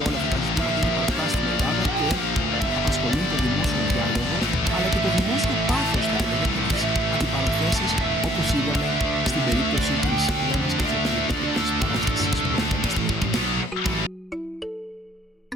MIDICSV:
0, 0, Header, 1, 7, 480
1, 0, Start_track
1, 0, Tempo, 510638
1, 541, Time_signature, 4, 2, 24, 8
1, 13222, End_track
2, 0, Start_track
2, 0, Title_t, "Lead electric guitar"
2, 0, Program_c, 0, 29
2, 0, Note_on_c, 0, 77, 108
2, 165, Note_off_c, 0, 77, 0
2, 165, Note_on_c, 0, 76, 108
2, 275, Note_off_c, 0, 76, 0
2, 557, Note_on_c, 0, 76, 102
2, 996, Note_off_c, 0, 76, 0
2, 1034, Note_on_c, 0, 74, 93
2, 1474, Note_off_c, 0, 74, 0
2, 1509, Note_on_c, 0, 74, 94
2, 1721, Note_on_c, 0, 79, 115
2, 1752, Note_off_c, 0, 74, 0
2, 2176, Note_off_c, 0, 79, 0
2, 2377, Note_on_c, 0, 74, 94
2, 2434, Note_off_c, 0, 74, 0
2, 2438, Note_on_c, 0, 76, 110
2, 2894, Note_off_c, 0, 76, 0
2, 2910, Note_on_c, 0, 74, 91
2, 3142, Note_off_c, 0, 74, 0
2, 3153, Note_on_c, 0, 74, 96
2, 4089, Note_off_c, 0, 74, 0
2, 4421, Note_on_c, 0, 76, 89
2, 5323, Note_off_c, 0, 76, 0
2, 5348, Note_on_c, 0, 81, 105
2, 5568, Note_off_c, 0, 81, 0
2, 5580, Note_on_c, 0, 76, 84
2, 6027, Note_off_c, 0, 76, 0
2, 6321, Note_on_c, 0, 76, 98
2, 7287, Note_on_c, 0, 81, 110
2, 7299, Note_off_c, 0, 76, 0
2, 7498, Note_off_c, 0, 81, 0
2, 7527, Note_on_c, 0, 76, 100
2, 7961, Note_off_c, 0, 76, 0
2, 8220, Note_on_c, 0, 76, 98
2, 9151, Note_off_c, 0, 76, 0
2, 9155, Note_on_c, 0, 74, 98
2, 9395, Note_on_c, 0, 79, 110
2, 9416, Note_off_c, 0, 74, 0
2, 9854, Note_off_c, 0, 79, 0
2, 10144, Note_on_c, 0, 76, 120
2, 10642, Note_off_c, 0, 76, 0
2, 10642, Note_on_c, 0, 74, 120
2, 10826, Note_off_c, 0, 74, 0
2, 10862, Note_on_c, 0, 69, 95
2, 11785, Note_off_c, 0, 69, 0
2, 13222, End_track
3, 0, Start_track
3, 0, Title_t, "Distorted electric guitar"
3, 0, Program_c, 1, 30
3, 49, Note_on_c, 1, 41, 83
3, 62, Note_on_c, 1, 48, 89
3, 74, Note_on_c, 1, 53, 94
3, 521, Note_off_c, 1, 41, 0
3, 527, Note_off_c, 1, 48, 0
3, 533, Note_off_c, 1, 53, 0
3, 534, Note_on_c, 1, 46, 92
3, 544, Note_on_c, 1, 53, 81
3, 557, Note_on_c, 1, 58, 98
3, 1712, Note_off_c, 1, 58, 0
3, 1723, Note_off_c, 1, 46, 0
3, 1723, Note_on_c, 1, 58, 96
3, 1727, Note_off_c, 1, 53, 0
3, 1745, Note_on_c, 1, 53, 84
3, 1750, Note_on_c, 1, 46, 83
3, 1957, Note_off_c, 1, 58, 0
3, 1958, Note_off_c, 1, 46, 0
3, 1968, Note_off_c, 1, 53, 0
3, 1969, Note_on_c, 1, 46, 84
3, 1988, Note_on_c, 1, 53, 97
3, 1999, Note_on_c, 1, 58, 96
3, 2440, Note_off_c, 1, 46, 0
3, 2446, Note_on_c, 1, 43, 88
3, 2450, Note_off_c, 1, 53, 0
3, 2455, Note_off_c, 1, 58, 0
3, 2466, Note_on_c, 1, 50, 86
3, 2477, Note_on_c, 1, 55, 94
3, 3639, Note_off_c, 1, 43, 0
3, 3649, Note_off_c, 1, 50, 0
3, 3649, Note_off_c, 1, 55, 0
3, 3660, Note_on_c, 1, 55, 82
3, 3673, Note_on_c, 1, 50, 82
3, 3683, Note_on_c, 1, 43, 77
3, 3882, Note_off_c, 1, 43, 0
3, 3886, Note_off_c, 1, 55, 0
3, 3892, Note_off_c, 1, 50, 0
3, 3893, Note_on_c, 1, 43, 85
3, 3907, Note_on_c, 1, 50, 89
3, 3922, Note_on_c, 1, 55, 86
3, 4122, Note_off_c, 1, 43, 0
3, 4128, Note_off_c, 1, 50, 0
3, 4132, Note_on_c, 1, 45, 92
3, 4137, Note_off_c, 1, 55, 0
3, 4144, Note_on_c, 1, 52, 98
3, 4153, Note_on_c, 1, 57, 109
3, 5333, Note_off_c, 1, 45, 0
3, 5337, Note_on_c, 1, 45, 82
3, 5343, Note_off_c, 1, 52, 0
3, 5347, Note_on_c, 1, 52, 85
3, 5357, Note_off_c, 1, 57, 0
3, 5361, Note_on_c, 1, 57, 93
3, 5564, Note_off_c, 1, 45, 0
3, 5569, Note_off_c, 1, 52, 0
3, 5571, Note_off_c, 1, 57, 0
3, 5575, Note_on_c, 1, 57, 91
3, 5597, Note_on_c, 1, 52, 86
3, 5604, Note_on_c, 1, 45, 70
3, 6039, Note_off_c, 1, 45, 0
3, 6049, Note_off_c, 1, 52, 0
3, 6050, Note_on_c, 1, 45, 93
3, 6060, Note_on_c, 1, 52, 99
3, 6066, Note_off_c, 1, 57, 0
3, 6070, Note_on_c, 1, 57, 108
3, 7227, Note_off_c, 1, 45, 0
3, 7238, Note_on_c, 1, 45, 82
3, 7242, Note_off_c, 1, 52, 0
3, 7253, Note_on_c, 1, 52, 85
3, 7258, Note_off_c, 1, 57, 0
3, 7262, Note_on_c, 1, 57, 85
3, 7475, Note_off_c, 1, 45, 0
3, 7475, Note_off_c, 1, 57, 0
3, 7479, Note_on_c, 1, 57, 93
3, 7482, Note_off_c, 1, 52, 0
3, 7496, Note_on_c, 1, 52, 74
3, 7503, Note_on_c, 1, 45, 67
3, 7964, Note_off_c, 1, 52, 0
3, 7968, Note_off_c, 1, 45, 0
3, 8206, Note_on_c, 1, 50, 89
3, 8220, Note_off_c, 1, 57, 0
3, 8220, Note_on_c, 1, 57, 102
3, 8226, Note_on_c, 1, 62, 100
3, 9400, Note_off_c, 1, 50, 0
3, 9409, Note_off_c, 1, 62, 0
3, 9423, Note_on_c, 1, 62, 89
3, 9438, Note_off_c, 1, 57, 0
3, 9442, Note_on_c, 1, 57, 80
3, 9448, Note_on_c, 1, 50, 76
3, 9648, Note_off_c, 1, 62, 0
3, 9650, Note_off_c, 1, 50, 0
3, 9661, Note_on_c, 1, 50, 84
3, 9673, Note_off_c, 1, 57, 0
3, 9677, Note_on_c, 1, 57, 88
3, 9686, Note_on_c, 1, 62, 108
3, 10120, Note_off_c, 1, 50, 0
3, 10131, Note_on_c, 1, 50, 85
3, 10134, Note_off_c, 1, 57, 0
3, 10138, Note_on_c, 1, 57, 87
3, 10140, Note_off_c, 1, 62, 0
3, 10154, Note_on_c, 1, 62, 90
3, 11320, Note_off_c, 1, 62, 0
3, 11323, Note_off_c, 1, 50, 0
3, 11326, Note_off_c, 1, 57, 0
3, 11331, Note_on_c, 1, 62, 92
3, 11337, Note_on_c, 1, 57, 80
3, 11353, Note_on_c, 1, 50, 77
3, 11563, Note_off_c, 1, 62, 0
3, 11565, Note_off_c, 1, 57, 0
3, 11573, Note_off_c, 1, 50, 0
3, 11583, Note_on_c, 1, 50, 76
3, 11595, Note_on_c, 1, 57, 93
3, 11612, Note_on_c, 1, 62, 93
3, 12049, Note_off_c, 1, 50, 0
3, 12055, Note_off_c, 1, 57, 0
3, 12063, Note_off_c, 1, 62, 0
3, 13222, End_track
4, 0, Start_track
4, 0, Title_t, "Distorted electric guitar"
4, 0, Program_c, 2, 30
4, 4372, Note_on_c, 2, 45, 97
4, 4395, Note_on_c, 2, 52, 88
4, 4412, Note_on_c, 2, 57, 96
4, 5323, Note_off_c, 2, 45, 0
4, 5326, Note_on_c, 2, 45, 71
4, 5345, Note_off_c, 2, 52, 0
4, 5349, Note_on_c, 2, 52, 77
4, 5360, Note_off_c, 2, 57, 0
4, 5364, Note_on_c, 2, 57, 86
4, 6279, Note_off_c, 2, 45, 0
4, 6290, Note_off_c, 2, 52, 0
4, 6292, Note_on_c, 2, 45, 88
4, 6309, Note_on_c, 2, 52, 101
4, 6321, Note_off_c, 2, 57, 0
4, 6325, Note_on_c, 2, 57, 110
4, 7242, Note_off_c, 2, 45, 0
4, 7251, Note_off_c, 2, 52, 0
4, 7253, Note_on_c, 2, 45, 79
4, 7269, Note_on_c, 2, 52, 83
4, 7282, Note_off_c, 2, 57, 0
4, 7286, Note_on_c, 2, 57, 89
4, 8203, Note_off_c, 2, 45, 0
4, 8207, Note_on_c, 2, 50, 83
4, 8211, Note_off_c, 2, 52, 0
4, 8228, Note_off_c, 2, 57, 0
4, 8228, Note_on_c, 2, 57, 105
4, 8249, Note_on_c, 2, 62, 100
4, 9171, Note_off_c, 2, 50, 0
4, 9174, Note_on_c, 2, 50, 80
4, 9194, Note_off_c, 2, 57, 0
4, 9197, Note_on_c, 2, 57, 87
4, 9206, Note_off_c, 2, 62, 0
4, 9210, Note_on_c, 2, 62, 96
4, 10124, Note_off_c, 2, 50, 0
4, 10138, Note_on_c, 2, 50, 86
4, 10141, Note_off_c, 2, 62, 0
4, 10157, Note_off_c, 2, 57, 0
4, 10161, Note_on_c, 2, 57, 88
4, 10177, Note_on_c, 2, 62, 110
4, 11083, Note_off_c, 2, 50, 0
4, 11095, Note_on_c, 2, 50, 78
4, 11097, Note_off_c, 2, 57, 0
4, 11105, Note_off_c, 2, 62, 0
4, 11115, Note_on_c, 2, 57, 84
4, 11131, Note_on_c, 2, 62, 88
4, 12045, Note_off_c, 2, 50, 0
4, 12055, Note_off_c, 2, 57, 0
4, 12060, Note_on_c, 2, 45, 94
4, 12063, Note_off_c, 2, 62, 0
4, 12067, Note_on_c, 2, 52, 107
4, 12174, Note_off_c, 2, 45, 0
4, 12178, Note_off_c, 2, 52, 0
4, 12185, Note_on_c, 2, 45, 68
4, 12190, Note_on_c, 2, 52, 79
4, 12298, Note_off_c, 2, 45, 0
4, 12301, Note_off_c, 2, 52, 0
4, 12309, Note_on_c, 2, 45, 66
4, 12313, Note_on_c, 2, 52, 72
4, 12416, Note_off_c, 2, 45, 0
4, 12423, Note_off_c, 2, 52, 0
4, 12427, Note_on_c, 2, 45, 71
4, 12434, Note_on_c, 2, 52, 83
4, 12545, Note_off_c, 2, 45, 0
4, 12549, Note_off_c, 2, 52, 0
4, 12549, Note_on_c, 2, 47, 93
4, 12556, Note_on_c, 2, 54, 95
4, 12563, Note_on_c, 2, 59, 101
4, 12779, Note_off_c, 2, 47, 0
4, 12783, Note_off_c, 2, 54, 0
4, 12786, Note_off_c, 2, 59, 0
4, 13026, Note_on_c, 2, 45, 98
4, 13034, Note_on_c, 2, 52, 103
4, 13044, Note_on_c, 2, 57, 109
4, 13222, Note_off_c, 2, 45, 0
4, 13222, Note_off_c, 2, 52, 0
4, 13222, Note_off_c, 2, 57, 0
4, 13222, End_track
5, 0, Start_track
5, 0, Title_t, "Distorted electric guitar"
5, 0, Program_c, 3, 30
5, 0, Note_on_c, 3, 41, 96
5, 0, Note_on_c, 3, 48, 97
5, 0, Note_on_c, 3, 53, 110
5, 514, Note_off_c, 3, 48, 0
5, 519, Note_off_c, 3, 53, 0
5, 520, Note_off_c, 3, 41, 0
5, 13222, End_track
6, 0, Start_track
6, 0, Title_t, "Picked electric bass"
6, 0, Program_c, 4, 34
6, 59, Note_on_c, 4, 38, 92
6, 258, Note_off_c, 4, 38, 0
6, 302, Note_on_c, 4, 33, 91
6, 500, Note_off_c, 4, 33, 0
6, 543, Note_on_c, 4, 34, 110
6, 740, Note_off_c, 4, 34, 0
6, 777, Note_on_c, 4, 34, 98
6, 977, Note_off_c, 4, 34, 0
6, 1020, Note_on_c, 4, 43, 106
6, 1219, Note_off_c, 4, 43, 0
6, 1258, Note_on_c, 4, 34, 90
6, 1457, Note_off_c, 4, 34, 0
6, 1501, Note_on_c, 4, 34, 101
6, 1699, Note_off_c, 4, 34, 0
6, 1741, Note_on_c, 4, 34, 92
6, 1939, Note_off_c, 4, 34, 0
6, 1982, Note_on_c, 4, 34, 98
6, 2180, Note_off_c, 4, 34, 0
6, 2220, Note_on_c, 4, 38, 91
6, 2418, Note_off_c, 4, 38, 0
6, 2462, Note_on_c, 4, 31, 102
6, 2858, Note_off_c, 4, 31, 0
6, 2943, Note_on_c, 4, 31, 96
6, 3140, Note_off_c, 4, 31, 0
6, 3186, Note_on_c, 4, 31, 98
6, 3382, Note_off_c, 4, 31, 0
6, 3425, Note_on_c, 4, 38, 96
6, 3820, Note_off_c, 4, 38, 0
6, 3912, Note_on_c, 4, 29, 94
6, 4105, Note_off_c, 4, 29, 0
6, 4152, Note_on_c, 4, 33, 91
6, 4346, Note_off_c, 4, 33, 0
6, 4390, Note_on_c, 4, 33, 104
6, 4584, Note_off_c, 4, 33, 0
6, 4632, Note_on_c, 4, 33, 87
6, 4825, Note_off_c, 4, 33, 0
6, 4870, Note_on_c, 4, 43, 98
6, 5064, Note_off_c, 4, 43, 0
6, 5112, Note_on_c, 4, 33, 101
6, 5305, Note_off_c, 4, 33, 0
6, 5352, Note_on_c, 4, 33, 103
6, 5545, Note_off_c, 4, 33, 0
6, 5584, Note_on_c, 4, 33, 98
6, 5781, Note_off_c, 4, 33, 0
6, 5826, Note_on_c, 4, 33, 98
6, 6022, Note_off_c, 4, 33, 0
6, 6061, Note_on_c, 4, 36, 90
6, 6259, Note_off_c, 4, 36, 0
6, 6306, Note_on_c, 4, 33, 101
6, 6700, Note_off_c, 4, 33, 0
6, 6782, Note_on_c, 4, 33, 97
6, 6980, Note_off_c, 4, 33, 0
6, 7021, Note_on_c, 4, 33, 92
6, 7219, Note_off_c, 4, 33, 0
6, 7257, Note_on_c, 4, 28, 109
6, 7655, Note_off_c, 4, 28, 0
6, 7745, Note_on_c, 4, 31, 97
6, 7942, Note_off_c, 4, 31, 0
6, 7984, Note_on_c, 4, 33, 92
6, 8181, Note_off_c, 4, 33, 0
6, 8225, Note_on_c, 4, 38, 106
6, 8422, Note_off_c, 4, 38, 0
6, 8467, Note_on_c, 4, 38, 103
6, 8663, Note_off_c, 4, 38, 0
6, 8710, Note_on_c, 4, 48, 105
6, 8904, Note_off_c, 4, 48, 0
6, 8952, Note_on_c, 4, 38, 96
6, 9146, Note_off_c, 4, 38, 0
6, 9194, Note_on_c, 4, 38, 99
6, 9387, Note_off_c, 4, 38, 0
6, 9434, Note_on_c, 4, 38, 99
6, 9627, Note_off_c, 4, 38, 0
6, 9666, Note_on_c, 4, 38, 97
6, 9863, Note_off_c, 4, 38, 0
6, 9909, Note_on_c, 4, 41, 86
6, 10104, Note_off_c, 4, 41, 0
6, 10153, Note_on_c, 4, 38, 109
6, 10545, Note_off_c, 4, 38, 0
6, 10625, Note_on_c, 4, 38, 104
6, 10822, Note_off_c, 4, 38, 0
6, 10875, Note_on_c, 4, 38, 98
6, 11068, Note_off_c, 4, 38, 0
6, 11107, Note_on_c, 4, 33, 101
6, 11502, Note_off_c, 4, 33, 0
6, 11587, Note_on_c, 4, 36, 95
6, 11784, Note_off_c, 4, 36, 0
6, 11826, Note_on_c, 4, 38, 91
6, 12023, Note_off_c, 4, 38, 0
6, 12066, Note_on_c, 4, 33, 109
6, 12176, Note_off_c, 4, 33, 0
6, 12192, Note_on_c, 4, 33, 88
6, 12299, Note_off_c, 4, 33, 0
6, 12306, Note_on_c, 4, 33, 92
6, 12416, Note_off_c, 4, 33, 0
6, 12428, Note_on_c, 4, 33, 86
6, 12538, Note_off_c, 4, 33, 0
6, 12558, Note_on_c, 4, 35, 103
6, 12775, Note_off_c, 4, 35, 0
6, 13031, Note_on_c, 4, 33, 104
6, 13222, Note_off_c, 4, 33, 0
6, 13222, End_track
7, 0, Start_track
7, 0, Title_t, "Drums"
7, 54, Note_on_c, 9, 38, 120
7, 54, Note_on_c, 9, 49, 73
7, 56, Note_on_c, 9, 36, 121
7, 148, Note_off_c, 9, 38, 0
7, 148, Note_off_c, 9, 49, 0
7, 150, Note_off_c, 9, 36, 0
7, 297, Note_on_c, 9, 36, 88
7, 391, Note_off_c, 9, 36, 0
7, 537, Note_on_c, 9, 49, 63
7, 538, Note_on_c, 9, 36, 118
7, 631, Note_off_c, 9, 49, 0
7, 632, Note_off_c, 9, 36, 0
7, 777, Note_on_c, 9, 36, 89
7, 871, Note_off_c, 9, 36, 0
7, 1018, Note_on_c, 9, 38, 113
7, 1018, Note_on_c, 9, 49, 58
7, 1019, Note_on_c, 9, 36, 118
7, 1112, Note_off_c, 9, 38, 0
7, 1112, Note_off_c, 9, 49, 0
7, 1113, Note_off_c, 9, 36, 0
7, 1258, Note_on_c, 9, 36, 89
7, 1352, Note_off_c, 9, 36, 0
7, 1497, Note_on_c, 9, 49, 60
7, 1499, Note_on_c, 9, 36, 120
7, 1591, Note_off_c, 9, 49, 0
7, 1593, Note_off_c, 9, 36, 0
7, 1740, Note_on_c, 9, 36, 94
7, 1834, Note_off_c, 9, 36, 0
7, 1981, Note_on_c, 9, 36, 121
7, 1985, Note_on_c, 9, 38, 123
7, 1985, Note_on_c, 9, 49, 66
7, 2075, Note_off_c, 9, 36, 0
7, 2079, Note_off_c, 9, 38, 0
7, 2079, Note_off_c, 9, 49, 0
7, 2219, Note_on_c, 9, 36, 91
7, 2313, Note_off_c, 9, 36, 0
7, 2458, Note_on_c, 9, 49, 64
7, 2460, Note_on_c, 9, 36, 115
7, 2552, Note_off_c, 9, 49, 0
7, 2554, Note_off_c, 9, 36, 0
7, 2702, Note_on_c, 9, 36, 92
7, 2796, Note_off_c, 9, 36, 0
7, 2944, Note_on_c, 9, 36, 110
7, 2946, Note_on_c, 9, 38, 111
7, 2946, Note_on_c, 9, 49, 65
7, 3038, Note_off_c, 9, 36, 0
7, 3040, Note_off_c, 9, 38, 0
7, 3040, Note_off_c, 9, 49, 0
7, 3185, Note_on_c, 9, 36, 89
7, 3279, Note_off_c, 9, 36, 0
7, 3422, Note_on_c, 9, 49, 71
7, 3425, Note_on_c, 9, 36, 115
7, 3516, Note_off_c, 9, 49, 0
7, 3519, Note_off_c, 9, 36, 0
7, 3667, Note_on_c, 9, 36, 93
7, 3761, Note_off_c, 9, 36, 0
7, 3904, Note_on_c, 9, 38, 121
7, 3904, Note_on_c, 9, 49, 78
7, 3906, Note_on_c, 9, 36, 122
7, 3998, Note_off_c, 9, 38, 0
7, 3998, Note_off_c, 9, 49, 0
7, 4000, Note_off_c, 9, 36, 0
7, 4149, Note_on_c, 9, 38, 71
7, 4243, Note_off_c, 9, 38, 0
7, 4262, Note_on_c, 9, 43, 107
7, 4356, Note_off_c, 9, 43, 0
7, 4384, Note_on_c, 9, 49, 68
7, 4388, Note_on_c, 9, 36, 126
7, 4478, Note_off_c, 9, 49, 0
7, 4482, Note_off_c, 9, 36, 0
7, 4630, Note_on_c, 9, 36, 93
7, 4724, Note_off_c, 9, 36, 0
7, 4871, Note_on_c, 9, 36, 110
7, 4875, Note_on_c, 9, 38, 103
7, 4875, Note_on_c, 9, 49, 67
7, 4965, Note_off_c, 9, 36, 0
7, 4969, Note_off_c, 9, 38, 0
7, 4969, Note_off_c, 9, 49, 0
7, 5111, Note_on_c, 9, 36, 90
7, 5205, Note_off_c, 9, 36, 0
7, 5349, Note_on_c, 9, 36, 115
7, 5349, Note_on_c, 9, 49, 64
7, 5443, Note_off_c, 9, 36, 0
7, 5443, Note_off_c, 9, 49, 0
7, 5586, Note_on_c, 9, 36, 95
7, 5680, Note_off_c, 9, 36, 0
7, 5825, Note_on_c, 9, 36, 117
7, 5825, Note_on_c, 9, 38, 123
7, 5825, Note_on_c, 9, 49, 70
7, 5919, Note_off_c, 9, 36, 0
7, 5919, Note_off_c, 9, 38, 0
7, 5919, Note_off_c, 9, 49, 0
7, 6063, Note_on_c, 9, 36, 93
7, 6157, Note_off_c, 9, 36, 0
7, 6296, Note_on_c, 9, 49, 66
7, 6300, Note_on_c, 9, 36, 115
7, 6390, Note_off_c, 9, 49, 0
7, 6394, Note_off_c, 9, 36, 0
7, 6539, Note_on_c, 9, 36, 91
7, 6633, Note_off_c, 9, 36, 0
7, 6773, Note_on_c, 9, 38, 113
7, 6773, Note_on_c, 9, 49, 62
7, 6778, Note_on_c, 9, 36, 111
7, 6867, Note_off_c, 9, 38, 0
7, 6867, Note_off_c, 9, 49, 0
7, 6872, Note_off_c, 9, 36, 0
7, 7019, Note_on_c, 9, 36, 88
7, 7113, Note_off_c, 9, 36, 0
7, 7260, Note_on_c, 9, 36, 117
7, 7262, Note_on_c, 9, 49, 65
7, 7354, Note_off_c, 9, 36, 0
7, 7356, Note_off_c, 9, 49, 0
7, 7501, Note_on_c, 9, 36, 90
7, 7595, Note_off_c, 9, 36, 0
7, 7742, Note_on_c, 9, 36, 121
7, 7743, Note_on_c, 9, 38, 126
7, 7743, Note_on_c, 9, 49, 74
7, 7836, Note_off_c, 9, 36, 0
7, 7837, Note_off_c, 9, 38, 0
7, 7837, Note_off_c, 9, 49, 0
7, 7985, Note_on_c, 9, 36, 86
7, 8079, Note_off_c, 9, 36, 0
7, 8225, Note_on_c, 9, 36, 116
7, 8226, Note_on_c, 9, 49, 66
7, 8319, Note_off_c, 9, 36, 0
7, 8320, Note_off_c, 9, 49, 0
7, 8466, Note_on_c, 9, 36, 91
7, 8560, Note_off_c, 9, 36, 0
7, 8706, Note_on_c, 9, 36, 109
7, 8706, Note_on_c, 9, 38, 108
7, 8706, Note_on_c, 9, 49, 68
7, 8800, Note_off_c, 9, 36, 0
7, 8800, Note_off_c, 9, 38, 0
7, 8800, Note_off_c, 9, 49, 0
7, 8948, Note_on_c, 9, 36, 90
7, 9042, Note_off_c, 9, 36, 0
7, 9190, Note_on_c, 9, 36, 117
7, 9193, Note_on_c, 9, 49, 65
7, 9284, Note_off_c, 9, 36, 0
7, 9287, Note_off_c, 9, 49, 0
7, 9430, Note_on_c, 9, 36, 89
7, 9524, Note_off_c, 9, 36, 0
7, 9669, Note_on_c, 9, 36, 116
7, 9669, Note_on_c, 9, 38, 120
7, 9669, Note_on_c, 9, 49, 71
7, 9763, Note_off_c, 9, 36, 0
7, 9763, Note_off_c, 9, 38, 0
7, 9763, Note_off_c, 9, 49, 0
7, 9908, Note_on_c, 9, 36, 92
7, 10002, Note_off_c, 9, 36, 0
7, 10147, Note_on_c, 9, 38, 67
7, 10150, Note_on_c, 9, 36, 118
7, 10241, Note_off_c, 9, 38, 0
7, 10244, Note_off_c, 9, 36, 0
7, 10386, Note_on_c, 9, 38, 77
7, 10480, Note_off_c, 9, 38, 0
7, 10617, Note_on_c, 9, 38, 84
7, 10627, Note_on_c, 9, 36, 116
7, 10711, Note_off_c, 9, 38, 0
7, 10721, Note_off_c, 9, 36, 0
7, 10868, Note_on_c, 9, 38, 87
7, 10962, Note_off_c, 9, 38, 0
7, 11106, Note_on_c, 9, 45, 95
7, 11109, Note_on_c, 9, 36, 121
7, 11200, Note_off_c, 9, 45, 0
7, 11203, Note_off_c, 9, 36, 0
7, 11227, Note_on_c, 9, 38, 86
7, 11321, Note_off_c, 9, 38, 0
7, 11349, Note_on_c, 9, 36, 107
7, 11443, Note_off_c, 9, 36, 0
7, 11464, Note_on_c, 9, 45, 91
7, 11558, Note_off_c, 9, 45, 0
7, 11587, Note_on_c, 9, 36, 111
7, 11587, Note_on_c, 9, 43, 109
7, 11681, Note_off_c, 9, 36, 0
7, 11681, Note_off_c, 9, 43, 0
7, 11704, Note_on_c, 9, 43, 92
7, 11798, Note_off_c, 9, 43, 0
7, 11825, Note_on_c, 9, 38, 110
7, 11919, Note_off_c, 9, 38, 0
7, 11949, Note_on_c, 9, 36, 104
7, 12043, Note_off_c, 9, 36, 0
7, 12068, Note_on_c, 9, 36, 110
7, 12069, Note_on_c, 9, 49, 68
7, 12162, Note_off_c, 9, 36, 0
7, 12163, Note_off_c, 9, 49, 0
7, 12187, Note_on_c, 9, 36, 91
7, 12281, Note_off_c, 9, 36, 0
7, 12306, Note_on_c, 9, 36, 86
7, 12400, Note_off_c, 9, 36, 0
7, 12424, Note_on_c, 9, 36, 83
7, 12518, Note_off_c, 9, 36, 0
7, 12538, Note_on_c, 9, 38, 112
7, 12538, Note_on_c, 9, 49, 68
7, 12632, Note_off_c, 9, 38, 0
7, 12632, Note_off_c, 9, 49, 0
7, 13026, Note_on_c, 9, 36, 112
7, 13027, Note_on_c, 9, 49, 66
7, 13120, Note_off_c, 9, 36, 0
7, 13121, Note_off_c, 9, 49, 0
7, 13222, End_track
0, 0, End_of_file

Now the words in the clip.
όλα αυτά τα ζητήματα είναι υπαρκτά στην Ελλάδα και απασχολούν το δημόσιο διάλογο, αλλά και το δημόσιο πάθος θα έλεγα και τις αντιπαραθέσεις όπως είδαμε στην περίπτωση της Λένας Κιτσοπούλου και της παράστασης που έκανε στην Επίδαυρο.